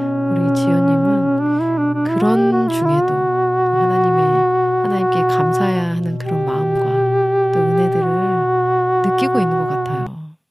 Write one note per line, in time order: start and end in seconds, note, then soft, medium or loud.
0.00 4.70 B2 soft
0.00 1.42 C#4 medium
1.40 1.62 D4 medium
1.61 1.79 E4 medium
1.78 1.94 D4 medium
1.94 2.11 D4 medium
2.10 2.24 E4 medium
2.22 2.38 F#4 medium
2.37 2.52 G4 medium
2.52 2.64 F#4 medium
2.64 2.69 F#4 medium
2.68 2.87 E4 medium
2.85 3.05 F4 medium
3.05 4.99 F#4 medium
4.71 10.07 B2 soft
5.00 5.85 F#4 medium
6.24 8.04 G4 medium
8.03 10.07 F#4 medium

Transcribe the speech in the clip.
우리 지연님은 그런 중에도 또 하나님의 하나님께 감사해야 하는 그런 마음과 또 은혜들을 느끼고 있는 것 같아요.